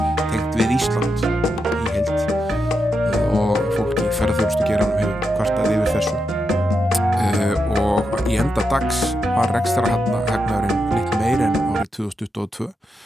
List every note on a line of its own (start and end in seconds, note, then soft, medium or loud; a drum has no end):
0.00 0.76 D#2 loud
0.00 0.11 D#4 medium
0.00 0.11 D#5 medium
0.00 0.10 G5 loud
0.00 0.12 D#6 medium
0.17 0.52 D#3 medium
0.17 0.53 D#4 medium
0.17 0.53 D#5 medium
0.17 high bongo medium
0.17 high conga soft
0.17 high timbale medium
0.17 maracas medium
0.38 high bongo soft
0.38 high conga soft
0.38 high timbale medium
0.38 maracas soft
0.59 0.78 G3 medium
0.59 0.78 G4 medium
0.59 0.78 G5 medium
0.59 high bongo medium
0.59 high conga loud
0.59 high timbale medium
0.59 low timbale medium
0.59 maracas medium
0.81 1.41 A#1 loud
0.81 1.16 G#3 medium
0.81 1.16 G#4 medium
0.81 1.16 G#5 medium
0.81 high bongo soft
0.81 high conga soft
0.81 maracas soft
1.01 high bongo medium
1.01 high conga soft
1.01 high timbale medium
1.01 maracas medium
1.23 1.58 F3 medium
1.23 1.58 F4 medium
1.23 1.58 F5 medium
1.23 high bongo soft
1.23 high conga soft
1.23 high timbale loud
1.23 maracas soft
1.44 2.44 D#2 medium
1.44 high bongo loud
1.44 high conga medium
1.44 low timbale medium
1.44 maracas medium
1.58 high bongo medium
1.65 1.83 A#3 medium
1.65 1.83 A#4 medium
1.65 1.83 A#5 medium
1.65 low timbale medium
1.65 maracas soft
1.72 low bongo medium
1.86 2.47 D5 medium
1.86 high bongo medium
1.86 high conga soft
1.86 high timbale medium
1.86 maracas medium
2.07 2.25 D#3 medium
2.07 2.25 D#4 medium
2.07 high bongo soft
2.07 high conga soft
2.07 maracas soft
2.28 2.46 G3 medium
2.28 2.47 G4 medium
2.28 high bongo medium
2.28 high conga medium
2.28 high timbale medium
2.28 low timbale medium
2.28 maracas medium
2.49 3.09 A#1 medium
2.49 2.85 D#4 medium
2.49 2.86 D#5 medium
2.49 high bongo soft
2.49 high conga soft
2.49 high timbale medium
2.49 maracas soft
2.71 3.31 D5 medium
2.71 high bongo medium
2.71 high conga soft
2.71 maracas medium
2.92 3.10 A#3 medium
2.92 3.10 A#4 medium
2.92 high bongo soft
2.92 high conga soft
2.92 maracas soft
3.13 4.12 A#1 medium
3.13 3.48 D#4 medium
3.13 3.48 D#5 medium
3.13 high bongo soft
3.13 low bongo medium
3.13 high conga medium
3.13 high timbale medium
3.13 low timbale medium
3.13 maracas medium
3.34 3.57 C5 medium
3.34 high conga medium
3.34 maracas soft
3.55 3.90 C#3 medium
3.55 3.90 C#4 medium
3.55 high bongo medium
3.55 high timbale medium
3.55 maracas medium
3.76 3.88 G#4 medium
3.76 high bongo soft
3.76 high conga soft
3.76 high timbale medium
3.76 maracas soft
3.97 4.15 F3 medium
3.97 4.16 F4 medium
3.97 4.38 C5 medium
3.97 high bongo medium
3.97 high conga medium
3.97 high timbale medium
3.97 low timbale medium
3.97 maracas medium
4.18 4.78 D#2 medium
4.18 4.54 A#3 medium
4.18 4.54 A#4 medium
4.18 high bongo soft
4.18 high conga soft
4.18 maracas soft
4.39 5.00 D#5 loud
4.39 high bongo medium
4.39 high conga soft
4.39 high timbale medium
4.39 maracas medium
4.60 4.96 G3 medium
4.60 4.96 G4 medium
4.60 high bongo soft
4.60 high conga soft
4.60 maracas soft
4.81 5.81 G#1 medium
4.81 high bongo soft
4.81 low bongo medium
4.81 high conga medium
4.81 high timbale medium
4.81 low timbale medium
4.81 maracas medium
5.02 5.37 F3 medium
5.02 5.37 F4 medium
5.02 high conga medium
5.02 high timbale medium
5.02 maracas soft
5.22 5.83 D#5 medium
5.22 high bongo medium
5.22 high conga soft
5.22 high timbale medium
5.22 maracas medium
5.43 5.62 C3 medium
5.43 5.62 C4 medium
5.43 high bongo soft
5.43 high conga soft
5.43 maracas soft
5.64 5.83 D#3 medium
5.64 5.83 D#4 medium
5.64 high bongo medium
5.64 high conga medium
5.64 high timbale medium
5.64 low timbale medium
5.64 maracas medium
5.86 6.45 D#2 medium
5.86 6.21 C4 medium
5.86 6.21 C5 medium
5.86 6.07 D5 medium
5.86 high bongo soft
5.86 high conga soft
5.86 high timbale medium
5.86 maracas soft
6.07 6.68 D#5 loud
6.07 high bongo medium
6.07 high conga soft
6.07 maracas medium
6.28 6.46 F3 medium
6.28 6.46 F4 medium
6.28 high bongo soft
6.28 high conga soft
6.28 maracas soft
6.49 7.49 F#2 medium
6.49 6.84 C4 medium
6.49 6.84 C5 medium
6.49 high bongo soft
6.49 low bongo medium
6.49 high conga medium
6.49 high timbale medium
6.49 low timbale medium
6.49 maracas medium
6.71 6.91 F5 medium
6.71 high conga medium
6.71 maracas soft
6.91 7.26 A#2 medium
6.91 7.26 A#3 medium
6.91 7.14 F#5 loud
6.91 high bongo medium
6.91 high conga soft
6.91 high timbale medium
6.91 maracas medium
7.12 7.35 G#5 loud
7.12 high bongo soft
7.12 high conga soft
7.12 high timbale medium
7.12 maracas soft
7.33 7.51 C#3 medium
7.33 7.51 C#4 medium
7.33 7.74 E5 loud
7.33 high bongo medium
7.33 high conga medium
7.33 high timbale medium
7.33 low timbale medium
7.33 maracas medium
7.55 7.94 C#2 medium
7.55 7.90 E3 medium
7.55 7.90 E4 medium
7.55 high bongo soft
7.55 high conga soft
7.55 maracas soft
7.76 8.36 C#5 loud
7.76 high bongo medium
7.76 high conga soft
7.76 high timbale medium
7.76 maracas medium
7.97 8.16 C2 medium
7.97 8.32 C#3 medium
7.97 8.32 C#4 medium
7.97 high bongo medium
7.97 high conga medium
7.97 maracas soft
8.13 low bongo medium
8.17 9.17 B1 medium
8.17 high timbale medium
8.17 low timbale medium
8.17 maracas medium
8.26 low bongo medium
8.39 8.74 F#3 medium
8.39 8.74 F#4 medium
8.39 low bongo medium
8.39 low conga medium
8.39 high timbale medium
8.39 maracas soft
8.59 9.20 F5 loud
8.59 high bongo medium
8.59 high conga soft
8.59 high timbale medium
8.59 maracas medium
8.80 8.98 B2 medium
8.80 8.98 B3 medium
8.80 high bongo soft
8.80 high conga soft
8.80 maracas soft
9.01 9.19 D#3 medium
9.01 9.20 D#4 medium
9.01 high bongo medium
9.01 high conga medium
9.01 high timbale medium
9.01 low timbale medium
9.01 maracas medium
9.22 9.82 F#2 medium
9.22 9.58 B3 medium
9.22 9.58 B4 medium
9.22 9.34 F#5 medium
9.22 high bongo soft
9.22 high conga soft
9.22 high timbale medium
9.22 maracas soft
9.43 10.04 F5 loud
9.43 high bongo medium
9.43 high conga soft
9.43 maracas medium
9.64 9.82 F#3 medium
9.64 9.82 F#4 medium
9.64 high bongo soft
9.64 high conga soft
9.64 maracas soft
9.85 10.85 A#1 medium
9.85 10.21 B3 medium
9.85 10.21 B4 medium
9.85 high bongo soft
9.85 low bongo medium
9.85 high conga medium
9.85 high timbale medium
9.85 low timbale medium
9.85 maracas medium
10.06 10.18 D#5 medium
10.06 high conga medium
10.06 maracas soft
10.27 10.62 A#2 medium
10.27 10.62 A#3 medium
10.27 10.94 G5 medium
10.27 high bongo medium
10.27 high conga soft
10.27 high timbale medium
10.27 maracas medium
10.48 high bongo soft
10.48 high conga soft
10.48 high timbale medium
10.48 maracas soft
10.69 10.87 D3 medium
10.69 10.88 D4 medium
10.69 high bongo medium
10.69 high conga loud
10.69 high timbale medium
10.69 low timbale medium
10.69 maracas medium
10.91 11.30 F2 medium
10.91 11.26 F3 medium
10.91 11.26 F4 medium
10.91 11.02 G#5 medium
10.91 high bongo soft
10.91 high conga soft
10.91 maracas soft
11.12 11.78 G5 loud
11.12 high bongo medium
11.12 high conga soft
11.12 high timbale medium
11.12 maracas medium
11.33 11.53 F2 medium
11.33 11.68 D3 medium
11.33 11.68 D4 medium
11.33 high bongo soft
11.33 high conga soft
11.33 maracas soft
11.54 11.83 D#2 medium
11.54 high bongo soft
11.54 low bongo medium
11.54 high conga medium
11.54 high timbale medium
11.54 low timbale medium
11.54 maracas medium
11.74 11.83 A#3 medium
11.74 11.83 A#4 medium
11.74 11.83 F5 medium
11.74 high timbale medium
11.74 maracas soft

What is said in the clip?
tengt við Ísland í held uh, og fólk í ferðarþjónustu geranum hefur kvartað yfir þessu. Uh, og í enda dags var rekstrahagnaðurinn litlu meir en árið 2022